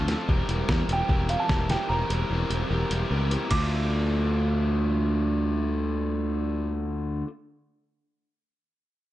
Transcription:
Already playing: fingered electric bass D2, overdriven electric guitar A4
0.08 overdriven electric guitar F3 A3 C4 F4 A4, snare, closed hi-hat
0.29 fingered electric bass E1, overdriven electric guitar E2 E3 G3 C4 G4 A#4, kick
0.48 fingered electric bass E1, overdriven electric guitar E2 E3 G3 C4 G4 A#4, closed hi-hat
0.69 overdriven electric guitar E2 E3 G3 C4 G4 A#4, fingered electric bass E2, kick, snare
0.88 fingered electric bass E1, overdriven electric guitar E2 E3 G3 C4 G4 A#4, closed hi-hat
0.92 upright piano G5
1.09 fingered electric bass E1, overdriven electric guitar E2 E3 G3 C4 G4 A#4, kick
1.29 overdriven electric guitar E2 E3 G3 C4 G4 A#4, upright piano F5, closed hi-hat
1.40 upright piano A5
1.49 fingered electric bass E1, overdriven electric guitar E2 E3 G3 C4 G4 A#4, kick, snare
1.70 overdriven electric guitar E2 E3 G3 C4 G4 A#4, upright piano G5, snare, closed hi-hat
1.89 fingered electric bass E1, overdriven electric guitar E2 E3 G3 C4 G4 A#4, upright piano A#5
2.10 fingered electric bass E1, overdriven electric guitar E2 E3 G3 C4 G4 A#4, closed hi-hat
2.30 fingered electric bass E1, overdriven electric guitar E2 E3 G3 C4 G4 A#4
2.50 fingered electric bass E1, overdriven electric guitar E2 E3 G3 C4 G4, closed hi-hat
2.54 overdriven electric guitar A#4
2.70 fingered electric bass E1, overdriven electric guitar E2 E3 G3 C4 G4 A#4
2.90 fingered electric bass E1, overdriven electric guitar E2 E3 G3 C4 G4 A#4, closed hi-hat
3.11 fingered electric bass C#2, overdriven electric guitar E2 E3 G3 C4 G4 A#4
3.30 overdriven electric guitar E2 E3 G3 C4 G4 A#4, closed hi-hat
3.49 fingered electric bass D2, overdriven electric guitar D3 A3 D4, upright piano D6, kick, ride
3.53 overdriven electric guitar F4

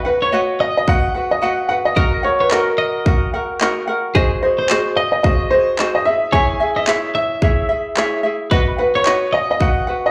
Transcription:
0.05 ukulele F#4 B4 F#5, upright piano B4
0.22 clean electric guitar C#5, upright piano C#5
0.32 ukulele F#4 B4 D#5 F#5
0.60 clean electric guitar D#5, upright piano D#5
0.77 upright piano D#5
0.88 ukulele F#4 B4 D#5 F#5, upright piano F#5, kick
1.14 ukulele F#4 B4 F#5
1.31 upright piano D#5
1.42 ukulele F#4 B4 D#5 F#5, upright piano F#5
1.69 ukulele F#4 B4 F#5, upright piano F#5
1.85 upright piano D#5
1.96 ukulele F#4 A#4 D#5 F#5, clean electric guitar A#4, kick
2.23 ukulele F#4 A#4 F#5, upright piano C#5
2.40 upright piano B4, clean electric guitar C#5
2.51 ukulele F#4 A#4 D#5 F#5, upright piano A#4, clap
2.78 clean electric guitar D#5
3.06 ukulele F#4 A#4 D#5 F#5, kick
3.34 ukulele F#4 A#4 F#5
3.61 ukulele F#4 A#4 D#5 F#5, clap
3.88 ukulele F#4 A#4 F#5
4.15 ukulele F#4 G#4 C5 D#5, clean electric guitar G#4, kick
4.43 ukulele F#4 G#4 D#5, upright piano C5
4.59 clean electric guitar C5, upright piano C5
4.69 ukulele F#4 G#4 C5 D#5, clap
4.96 upright piano D#5, clean electric guitar D#5
5.12 upright piano D#5
5.23 ukulele F#4 G#4 C5 D#5, upright piano D#5, kick
5.50 ukulele F#4 G#4 D#5, upright piano C5
5.79 ukulele F#4 G#4 C5 D#5, clap
5.95 upright piano D#5
6.05 ukulele E4 G#4 E5, upright piano E5
6.32 ukulele E4 G#4 C#5 E5, clean electric guitar C#5, upright piano G#5, kick
6.60 ukulele E4 G#4 E5
6.76 clean electric guitar D#5, upright piano E5
6.87 ukulele E4 G#4 C#5 E5, clap
7.15 clean electric guitar E5, upright piano E5
7.42 ukulele E4 G#4 C#5 E5, kick
7.69 ukulele E4 G#4 E5
7.97 ukulele E4 G#4 C#5 E5, clap
8.23 ukulele E4 G#4 E5
8.51 ukulele F#4 B4 D#5 F#5, clean electric guitar B4, kick
8.78 ukulele F#4 B4 F#5, upright piano B4
8.95 clean electric guitar C#5, upright piano C#5
9.06 ukulele F#4 B4 D#5 F#5, clap
9.33 clean electric guitar D#5, upright piano D#5
9.51 upright piano D#5
9.60 ukulele F#4 B4 D#5 F#5, upright piano F#5, kick
9.87 ukulele F#4 B4 F#5
10.06 upright piano D#5

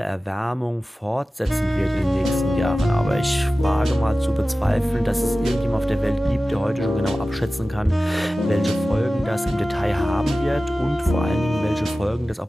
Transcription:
1.45 upright bass A#1, brush sweep, snare
1.50 tenor saxophone D#4
2.03 tenor saxophone C#4
2.24 grand piano C#3 F4 C5, snare, hi-hat pedal
2.29 grand piano G#4
2.78 upright bass A1, snare
2.84 tenor saxophone F4
3.05 upright bass C#2, brush sweep
3.10 tenor saxophone F4
3.59 grand piano D#4 G#4 A#4
3.64 tenor saxophone D#4
3.85 snare, hi-hat pedal
3.90 tenor saxophone C#4
4.44 tenor saxophone C4
4.64 upright bass G1, brush sweep
4.71 tenor saxophone A#3
5.17 grand piano A#3 C#4 F4
5.23 grand piano A4
5.45 snare, hi-hat pedal
5.51 tenor saxophone C#4
6.25 upright bass C2, brush sweep
6.77 grand piano A#3 C#4 E4
6.82 grand piano G4
7.06 snare, hi-hat pedal
7.85 upright bass F2, brush sweep
7.90 tenor saxophone D#4
8.37 grand piano G#3 D#4 C5
8.41 tenor saxophone C#4, grand piano F4
8.66 snare, hi-hat pedal
8.92 upright bass G#2
9.19 upright bass C3
9.24 tenor saxophone F4
9.46 upright bass C2, brush sweep, snare
9.51 tenor saxophone F4
9.98 grand piano D#4 F4
10.04 tenor saxophone D#4
10.26 snare, hi-hat pedal
10.31 tenor saxophone F4
11.06 upright bass D#2, grand piano F#3 A#3 C#4 F4, brush sweep
11.12 tenor saxophone D#4
11.85 snare, hi-hat pedal

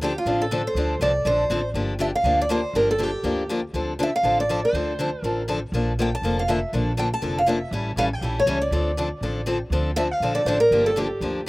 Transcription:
Already playing: upright bass D2
0.01 steel-string acoustic guitar D3 F3 C4 D4 G4 A4
0.18 steel-string acoustic guitar F4
0.25 upright bass A1, steel-string acoustic guitar D3 F3 C4 D4 A4
0.42 steel-string acoustic guitar A4
0.51 steel-string acoustic guitar D3 F3 C4 D4 A4
0.67 steel-string acoustic guitar C5
0.75 upright bass D2, steel-string acoustic guitar D3 F3 C4 D4 A4
1.00 upright bass C2, steel-string acoustic guitar D3 F3 C4 D4 A4 D5
1.25 upright bass A#1, steel-string acoustic guitar D3 F3 C4 D4 A4 C5
1.50 upright bass A1, steel-string acoustic guitar D3 F3 C4 D4 A4 C5
1.74 upright bass G1, steel-string acoustic guitar D3 F3 A#3 D4 G4
1.99 steel-string acoustic guitar D3 F3 A#3 D4 G4 E5
2.15 steel-string acoustic guitar F5
2.23 upright bass D2, steel-string acoustic guitar D3 F3 A#3 D4 G4
2.42 steel-string acoustic guitar D5
2.49 steel-string acoustic guitar D3 F3 A#3 D4 G4 C5
2.73 upright bass G1, steel-string acoustic guitar D3 F3 A#3 D4 G4 A#4
2.91 steel-string acoustic guitar A4
2.98 steel-string acoustic guitar D3 F3 A#3 D4 G4
3.03 steel-string acoustic guitar G4
3.23 upright bass D2, steel-string acoustic guitar D3 F3 A#3 D4 G4
3.49 steel-string acoustic guitar D3 F3 A#3 D4 G4
3.73 upright bass D2, steel-string acoustic guitar D3 F3 C4 D4 A4
3.99 steel-string acoustic guitar D3 F3 C4 D4 A4 E5
4.16 steel-string acoustic guitar F5
4.23 upright bass A1, steel-string acoustic guitar D3 F3 C4 D4 A4
4.40 steel-string acoustic guitar D5
4.49 steel-string acoustic guitar D3 F3 C4 D4 A4
4.65 steel-string acoustic guitar C5
4.73 upright bass D2, steel-string acoustic guitar D3 F3 C4 D4 A4
4.99 steel-string acoustic guitar D3 F3 C4 D4 A4
5.22 upright bass A1, steel-string acoustic guitar D3 F3 C4 D4 A4 A#4
5.48 steel-string acoustic guitar D3 F3 C4 D4 A4
5.72 upright bass A#1, steel-string acoustic guitar D3 F3 A#3 D4 A4
5.99 steel-string acoustic guitar D3 F3 A#3 D4 A4 G5
6.15 steel-string acoustic guitar A5
6.22 upright bass F1, steel-string acoustic guitar D3 F3 A#3 D4 A4
6.39 steel-string acoustic guitar F5
6.48 steel-string acoustic guitar D3 F3 A#3 D4 A4 E5
6.73 upright bass A#1, steel-string acoustic guitar D3 F3 A#3 D4 A4
6.97 steel-string acoustic guitar D3 F3 A#3 D4 A4 G5
7.14 steel-string acoustic guitar A5
7.22 upright bass F1, steel-string acoustic guitar D3 F3 A#3 D4 A4
7.38 steel-string acoustic guitar F5
7.46 steel-string acoustic guitar D3 F3 A#3 D4 A4 E5
7.71 upright bass A1, steel-string acoustic guitar E3 G3 C#4 E4 A4
7.96 upright bass A1, steel-string acoustic guitar E3 G3 C#4 E4 A4 F5
8.13 steel-string acoustic guitar G5
8.21 upright bass A#1, steel-string acoustic guitar E3 G3 C#4 E4 A4
8.40 steel-string acoustic guitar C#5
8.46 upright bass C#2, steel-string acoustic guitar E3 G3 C#4 E4 A4
8.62 steel-string acoustic guitar D5
8.71 upright bass D2, steel-string acoustic guitar D3 F3 C4 D4 A4
8.97 steel-string acoustic guitar D3 F3 C4 D4 A4
9.21 upright bass A1, steel-string acoustic guitar D3 F3 C4 D4 A4
9.46 steel-string acoustic guitar D3 F3 C4 D4 A4
9.70 upright bass D2, steel-string acoustic guitar D3 F3 C4 D4 A4
9.96 steel-string acoustic guitar D3 F3 C4 D4 A4 E5
10.11 steel-string acoustic guitar F5
10.20 upright bass A#1, steel-string acoustic guitar D3 F3 C4 D4 A4
10.35 steel-string acoustic guitar D5
10.45 upright bass A1, steel-string acoustic guitar D3 F3 C4 D4 A4 C5
10.60 steel-string acoustic guitar A#4
10.71 upright bass G1, steel-string acoustic guitar D3 F3 A#3 D4 G4
10.86 steel-string acoustic guitar A4
10.96 steel-string acoustic guitar D3 F3 A#3 D4 G4
11.21 upright bass D2, steel-string acoustic guitar D3 F3 A#3 D4 G4

